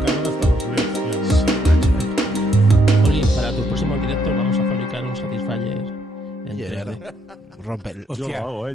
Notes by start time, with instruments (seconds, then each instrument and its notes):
Already playing: analog synth pad D#3 C4 A#4, fm electric piano C4 D#4 G4 A#4 D#5
0.07 snare, closed hi-hat
0.23 fm electric piano C4 D#4 G4 A#4, closed hi-hat
0.39 sub bass G#1, analog synth pad G3 C4 A#4, fm electric piano C4 D#4, kick, closed hi-hat
0.43 fm electric piano G4 A#4
0.60 closed hi-hat
0.78 snare, closed hi-hat
0.93 fm electric piano C4 D#4 G4 A#4, closed hi-hat
1.13 closed hi-hat
1.29 fm electric piano C4 D#4 G4 D#5, kick, closed hi-hat
1.48 snare, closed hi-hat
1.64 sub bass D#2, fm electric piano C4 D#4 G4 A#4, snare, closed hi-hat
1.80 sub bass G#1, fm electric piano C4 D#4, kick, closed hi-hat
1.84 fm electric piano G4 A#4
2.00 closed hi-hat
2.18 snare, closed hi-hat
2.34 fm electric piano C4 D#4 G4 A#4, closed hi-hat
2.53 sub bass G#2, closed hi-hat
2.69 fm electric piano C4 D#4 G4 D#5, kick, closed hi-hat
2.88 snare, closed hi-hat
3.04 sub bass G#1, fm electric piano C4 D#4 G4 A#4, closed hi-hat
3.18 fm electric piano C#4 F4
3.23 sub bass A#1, analog synth pad G3 C#4 C5, fm electric piano G4, kick, crash
3.28 fm electric piano C5